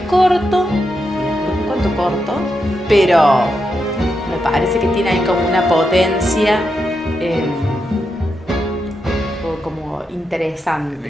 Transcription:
Already playing: C#3 G#3 C#4 F4 F#4 G#4 G#5
0.13 C#2 G#4 F5
0.41 C#2 F5, taiko low
0.68 C#2 D#4 A#4 D#5 F5
0.96 C#2 G#4 F5
1.23 C#2 F5
1.51 C#2 F5, taiko low
1.79 C#2 C#4 A#4 C#5 F5, taiko
2.05 C#2 G#4 F5
2.33 C#2 F4 F5
2.61 C#2 F#4 F5, taiko low
2.88 C#2 G#3 G#4 F5
3.16 C#2 C5 F5
3.43 C#2 A#4 F5
3.70 C#2 C4 G#4 C5 F5, taiko low
3.98 D#2 F#3 A#3 D#4 F#4 A#4 D#5 F#5, taiko
4.25 D#2 F4 F#5
4.53 D#2 F#4 F#5
4.81 D#2 G#4 F#5, taiko low
5.09 D#2 F4 A#4 F5 F#5
5.37 D#2 F#4 F#5
5.65 D#2 G#4 F#5
5.91 D#2 A#4 F#5, taiko low
6.20 D#2 D#4 C5 D#5 F#5, taiko
6.46 D#2 A#4 F#5
6.76 D#2 G#4 F#5
7.05 D#2 F#4 F#5, taiko low
7.33 D#2 A#3 F4 A#4 F#5
7.61 D#2 D#4 F#5, taiko low-mid
7.89 D#2 F#4 F#5, taiko high
8.20 D#2 F#5, taiko low
8.48 C#2 C#3 G#3 C#4 F4 G#4 C#5 F5, concert bass drum, snare, taiko
9.06 C#2 C#3 G#4 C#5 F5, concert bass drum, taiko, crash

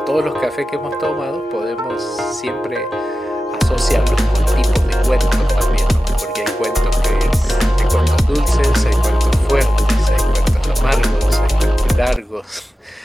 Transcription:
Already playing: D#4 F4 G#4 A#4 C5 D#5 G#5 C6
0.18 D#4 F4 G#4 A#4
0.35 D#4 F4 G#4 C5
0.92 C5
1.04 D#4 F4 G#4 C5
1.78 A#4
1.90 D#4 F4 G#4 C5
2.19 D#4 F4 G#4 F5
2.47 D#4 F4 G#4 C5
2.75 C5
2.92 D#4 F4 G#4 C5
3.61 D#1 F4 F#4 A#4 C5, kick, closed hi-hat, shaker
3.78 closed hi-hat, shaker
3.90 G#1, shaker
4.07 cross-stick, closed hi-hat, shaker
4.18 F4 F#4 A#4 C5, snare, closed hi-hat, shaker
4.35 closed hi-hat, shaker
4.47 F4 F#4 A#4 C5, shaker
4.64 closed hi-hat, shaker
4.75 F#1 F4 F#4 A#4 C5, kick, closed hi-hat, shaker
4.92 F4 F#4 A#4 C5, closed hi-hat, shaker
5.04 shaker
5.21 cross-stick, closed hi-hat, shaker
5.32 snare, closed hi-hat, shaker
5.49 C5, cross-stick, closed hi-hat, shaker
5.61 D#1 F4 F#4 A#4 C5, shaker
5.78 closed hi-hat, shaker
5.90 kick, closed hi-hat, shaker
6.07 closed hi-hat, shaker
6.18 shaker
6.35 cross-stick, closed hi-hat, shaker
6.47 F4 F#4 A#4 C5, snare, closed hi-hat, shaker
6.64 closed hi-hat, shaker
6.75 D#1 F4 F#4 A#4 D#5 F5, shaker
6.92 D#5, closed hi-hat, shaker
7.04 F4 F#4 A#4 C5 D#5, closed hi-hat, shaker
7.21 D#5, closed hi-hat, shaker
7.33 D#1, kick, shaker
7.49 F4 F#4 A#4 C5, cross-stick, closed hi-hat, shaker
7.61 F#1, snare, closed hi-hat, shaker
7.78 closed hi-hat, shaker
7.90 D#2, shaker
8.07 closed hi-hat, shaker
8.18 F1, kick, closed hi-hat, shaker
8.35 closed hi-hat, shaker
8.47 A#1, shaker
8.64 cross-stick, closed hi-hat, shaker
8.75 D#4 F4 G#4 C5, snare, closed hi-hat, shaker
8.92 closed hi-hat, shaker
9.04 D#4 F4 G#4 C5, shaker
9.21 closed hi-hat, shaker
9.33 G#1 D#4 F4 G#4 A#4, kick, closed hi-hat, shaker
9.49 D#4 F4 G#4 C5, closed hi-hat, shaker
9.61 shaker
9.78 cross-stick, closed hi-hat, shaker
9.90 snare, closed hi-hat, shaker
10.06 C5, cross-stick, closed hi-hat, shaker
10.18 F1 D#4 F4 G#4 C5, shaker
10.35 closed hi-hat, shaker
10.47 kick, closed hi-hat, shaker
10.64 closed hi-hat, shaker
10.76 D#1, shaker
10.92 A#4, cross-stick, closed hi-hat, shaker
11.04 D#4 F4 G#4 C5, snare, closed hi-hat, shaker
11.21 G#1, closed hi-hat, shaker
11.32 D#4 F4 G#4 F5, shaker
11.49 G#1, closed hi-hat, shaker
11.61 D#4 F4 G#4 C5, closed hi-hat, shaker
11.78 D#1, closed hi-hat, shaker
11.89 F1 C5, kick, shaker
12.07 D#1, cross-stick, closed hi-hat, shaker
12.12 closed hi-hat

